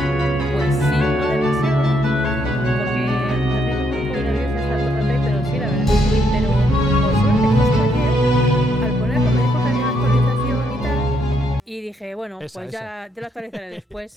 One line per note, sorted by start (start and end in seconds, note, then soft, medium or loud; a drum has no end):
0.00 0.35 C#2 medium
0.00 0.35 C#3 medium
0.00 0.73 C#3 medium
0.00 0.38 B3 medium
0.00 0.75 C#4 soft
0.00 0.38 F4 medium
0.00 0.77 F4 soft
0.00 0.80 B4 soft
0.00 0.42 C#5 medium
0.00 0.79 C#5 soft
0.19 0.27 C#4 medium
0.19 0.27 F4 medium
0.19 0.27 B5 medium
0.39 0.75 C#2 medium
0.39 0.75 C#3 medium
0.39 0.80 B3 medium
0.39 0.48 C#4 medium
0.39 0.79 F4 medium
0.39 0.48 F4 medium
0.39 0.60 G#4 medium
0.39 0.47 B5 medium
0.60 1.55 D3 medium
0.60 0.68 C#4 medium
0.60 0.69 F4 medium
0.60 0.70 A4 medium
0.60 0.68 B5 medium
0.67 1.48 A3 medium
0.71 1.59 F#4 soft
0.76 1.61 A3 medium
0.76 1.62 F#4 medium
0.76 1.57 A4 soft
0.80 1.16 D2 medium
0.80 1.16 D3 medium
0.80 0.89 A3 medium
0.80 0.90 F#4 medium
0.80 1.03 B4 loud
0.80 0.88 A5 medium
1.01 1.10 A3 soft
1.01 1.09 F#4 medium
1.01 1.43 C#5 medium
1.01 1.09 A5 medium
1.21 1.57 D2 medium
1.21 1.57 D3 medium
1.21 1.30 A3 medium
1.21 1.30 F#4 medium
1.21 1.29 A5 medium
1.42 2.38 C#3 medium
1.42 1.50 A3 medium
1.42 1.50 F#4 medium
1.42 1.65 D5 medium
1.42 1.50 A5 medium
1.49 2.40 A3 medium
1.53 2.42 E4 soft
1.58 1.98 C#2 medium
1.58 2.20 C#3 medium
1.58 2.29 A3 medium
1.58 2.29 E4 medium
1.58 2.45 A4 soft
1.63 1.99 C#3 medium
1.63 1.71 A3 medium
1.63 1.71 E4 medium
1.63 2.03 E5 medium
1.63 1.71 A5 medium
1.83 1.92 A3 medium
1.83 1.91 E4 medium
1.83 1.91 A5 medium
2.03 2.40 C#2 medium
2.03 2.40 C#3 medium
2.03 2.12 A3 medium
2.03 2.12 E4 medium
2.03 2.26 B4 loud
2.03 2.11 A5 medium
2.24 3.21 B2 medium
2.24 2.33 A3 medium
2.24 2.32 E4 medium
2.24 2.44 C#5 medium
2.24 2.33 A5 medium
2.32 3.14 G#3 soft
2.36 3.25 D4 soft
2.41 2.81 B1 medium
2.41 3.23 F#4 soft
2.45 2.81 B2 medium
2.45 2.54 G#3 medium
2.45 3.27 G#3 medium
2.45 2.53 D4 medium
2.45 3.27 F#4 medium
2.45 2.54 B4 medium
2.45 2.53 F#5 medium
2.65 2.75 G#3 soft
2.65 2.74 D4 medium
2.65 3.09 C#5 medium
2.65 2.73 F#5 medium
2.86 3.23 B1 medium
2.86 3.23 B2 medium
2.86 2.95 G#3 medium
2.86 2.95 D4 medium
2.86 2.94 F#5 medium
3.07 4.06 C3 medium
3.07 3.15 G#3 medium
3.07 3.16 D4 soft
3.07 3.28 D5 medium
3.07 3.15 F#5 medium
3.15 3.99 G#3 soft
3.19 4.11 D#4 soft
3.24 3.65 C2 medium
3.24 3.65 C3 medium
3.24 4.13 F#4 soft
3.28 4.12 G#3 medium
3.28 3.37 G#3 medium
3.28 3.36 D#4 medium
3.28 4.12 F#4 medium
3.28 3.91 D#5 medium
3.28 3.37 F#5 medium
3.49 3.58 G#3 soft
3.49 3.57 D#4 soft
3.49 3.58 F#5 soft
3.70 4.08 C2 medium
3.70 4.08 C3 medium
3.70 3.79 G#3 medium
3.70 3.79 D#4 medium
3.70 3.79 F#5 soft
3.92 5.79 C#3 soft
3.92 4.01 G#3 soft
3.92 4.00 D#4 soft
3.92 4.16 A#4 medium
3.92 4.00 F#5 medium
4.00 5.82 G#3 soft
4.05 7.49 C#4 soft
4.09 4.20 C#3 soft
4.09 5.86 F4 soft
4.09 4.21 F5 soft
4.14 4.52 C#2 medium
4.14 4.52 C#3 medium
4.14 4.22 G#3 medium
4.14 5.63 G#3 medium
4.14 4.22 C#4 soft
4.14 5.63 F4 medium
4.14 5.44 G#4 medium
4.29 4.36 C#3 soft
4.35 4.44 G#3 soft
4.35 4.43 C#4 soft
4.35 4.43 F5 soft
4.45 4.52 C#3 soft
4.53 4.95 C#2 medium
4.53 4.60 C#3 soft
4.57 4.96 C#3 medium
4.57 4.68 C#3 soft
4.57 4.65 G#3 soft
4.57 4.77 B3 medium
4.57 4.65 F5 soft
4.69 4.75 C#3 soft
4.76 4.84 C#3 soft
4.76 4.87 G#3 soft
4.76 5.01 C#4 medium
4.76 4.86 F5 soft
4.85 4.92 C#3 soft
4.93 4.99 C#3 soft
5.00 5.38 C#2 medium
5.00 5.39 C#3 medium
5.00 5.08 C#3 medium
5.00 5.09 G#3 soft
5.00 5.22 F4 medium
5.00 5.09 F5 soft
5.09 5.15 C#3 soft
5.17 5.23 C#3 medium
5.23 5.31 C#3 medium
5.23 5.31 G#3 soft
5.23 5.44 C#4 medium
5.23 5.31 F5 soft
5.32 5.39 C#3 medium
5.40 5.81 C#2 medium
5.40 5.47 C#3 medium
5.40 5.82 C#3 medium
5.45 5.54 C#3 medium
5.45 5.53 G#3 soft
5.45 5.65 D4 medium
5.45 5.53 F5 soft
5.56 5.63 C#3 medium
5.64 5.70 C#3 medium
5.64 5.75 G#3 soft
5.64 5.88 C#4 medium
5.64 5.75 F5 soft
5.71 5.78 C#3 medium
5.79 5.86 C#3 medium
5.86 5.94 G#1 medium
5.86 7.53 F#2 medium
5.86 6.46 F#2 medium
5.86 5.95 G#2 medium
5.86 5.96 G#3 medium
5.86 6.07 G#4 medium
5.86 5.92 G#5 medium
5.86 concert bass drum medium
5.86 crash medium
6.07 6.49 A1 medium
6.07 6.49 A2 medium
6.07 6.49 F#3 medium
6.07 6.50 A3 medium
6.07 6.50 A4 medium
6.07 6.48 A5 medium
6.29 7.09 F#4 medium
6.49 6.70 B1 medium
6.49 6.70 B2 medium
6.49 6.89 F#3 medium
6.49 6.71 B3 medium
6.49 6.70 B4 medium
6.49 6.71 B4 medium
6.49 6.57 B5 medium
6.70 7.11 C#2 medium
6.70 7.11 C#3 medium
6.70 7.53 C#3 medium
6.70 7.11 C#4 medium
6.70 7.11 C#5 medium
6.70 7.11 C#6 loud
6.90 7.29 F#3 soft
7.11 7.31 G#1 medium
7.11 7.32 G#2 medium
7.11 7.31 G#3 medium
7.11 7.91 F#4 medium
7.11 7.32 G#4 medium
7.11 7.20 G#4 medium
7.11 7.32 G#5 medium
7.30 7.52 A1 medium
7.30 7.52 A2 medium
7.30 8.52 F#3 medium
7.30 7.52 A3 medium
7.30 7.52 A4 medium
7.30 7.51 A5 medium
7.51 7.60 B1 medium
7.51 7.59 B2 medium
7.51 8.32 D3 medium
7.51 7.73 B3 medium
7.51 7.72 B4 medium
7.51 7.73 B4 medium
7.51 7.72 B5 loud
7.71 7.92 A1 medium
7.71 7.93 A2 medium
7.71 7.93 A3 medium
7.71 8.12 D4 medium
7.71 7.93 A4 medium
7.71 7.81 A4 medium
7.71 7.92 A5 medium
7.92 8.92 B1 medium
7.92 8.92 B2 medium
7.92 8.94 B3 medium
7.92 8.72 F#4 medium
7.92 8.91 B4 medium
7.92 8.92 B4 medium
7.92 8.92 B5 loud
8.14 8.93 D4 medium
8.33 9.15 D3 medium
8.54 9.97 F#3 medium
8.73 9.54 F#4 medium
8.94 10.80 D4 medium
9.14 9.50 B1 medium
9.14 9.50 B2 medium
9.14 9.94 B2 medium
9.14 9.23 B3 medium
9.14 9.23 F#4 medium
9.14 9.23 B4 medium
9.14 9.20 A5 loud
9.24 9.34 A3 medium
9.24 9.35 A4 medium
9.24 9.34 D5 medium
9.34 9.74 A3 medium
9.34 9.45 B3 medium
9.34 9.45 F#4 medium
9.34 9.45 B4 medium
9.34 9.74 B5 loud
9.45 9.55 A3 medium
9.45 9.55 A4 medium
9.45 9.55 D5 medium
9.54 9.90 B1 medium
9.54 9.90 B2 medium
9.54 9.64 B3 medium
9.54 9.97 F#4 medium
9.54 9.65 F#4 medium
9.54 9.65 B4 medium
9.65 9.75 A3 medium
9.65 9.75 A4 medium
9.65 9.75 D5 medium
9.74 9.97 A3 medium
9.74 9.85 B3 medium
9.74 9.85 F#4 medium
9.74 9.86 B4 medium
9.74 9.94 C#6 loud
9.85 9.96 A3 medium
9.85 9.95 A4 medium
9.85 9.96 D5 medium
9.94 10.31 B1 medium
9.94 10.80 B2 medium
9.94 10.31 B2 medium
9.94 10.05 B3 medium
9.94 10.04 G#4 medium
9.94 10.05 B4 medium
9.94 10.35 D6 loud
10.05 10.16 G#3 medium
10.05 10.15 B4 soft
10.05 10.16 D5 soft
10.15 10.56 G#3 soft
10.15 10.26 B3 soft
10.15 10.25 G#4 soft
10.15 10.27 B4 medium
10.25 10.37 G#3 soft
10.25 10.36 B4 soft
10.25 10.37 D5 soft
10.36 10.73 B1 medium
10.36 10.73 B2 medium
10.36 10.46 B3 soft
10.36 11.20 G#4 soft
10.36 10.46 G#4 medium
10.36 10.47 B4 soft
10.36 10.43 C#6 medium
10.45 10.58 G#3 soft
10.45 10.56 B4 soft
10.45 10.58 D5 soft
10.56 11.60 G#3 soft
10.56 10.68 B3 soft
10.56 10.67 G#4 soft
10.56 10.68 B4 soft
10.67 10.77 G#3 soft
10.67 10.78 B4 soft
10.67 10.79 D5 soft
10.67 10.78 B5 medium
10.77 11.15 C#2 medium
10.77 11.16 C#3 medium
10.77 11.60 C#3 medium
10.77 10.88 G#3 soft
10.77 10.87 F4 soft
10.77 10.89 F5 soft
10.77 11.20 A5 medium
10.88 10.99 C#4 soft
10.88 10.99 G#4 soft
10.88 11.00 C#5 soft
10.98 11.10 G#3 soft
10.98 11.41 C#4 soft
10.98 11.09 F4 soft
10.98 11.10 F5 soft
11.08 11.21 C#4 soft
11.08 11.20 G#4 soft
11.08 11.21 C#5 soft
11.19 11.57 C#2 medium
11.19 11.29 B2 medium
11.19 11.31 G#3 soft
11.19 11.29 F4 soft
11.19 11.60 G#4 soft
11.19 11.30 F5 soft
11.19 11.60 G#5 medium
11.30 11.42 C#4 soft
11.30 11.41 G#4 soft
11.30 11.41 C#5 soft
11.41 11.60 C#3 soft
11.41 11.53 G#3 soft
11.41 11.60 C#4 soft
11.41 11.52 F4 soft
11.41 11.52 F5 soft
11.51 11.60 C#4 soft
11.51 11.60 G#4 soft
11.51 11.60 C#5 soft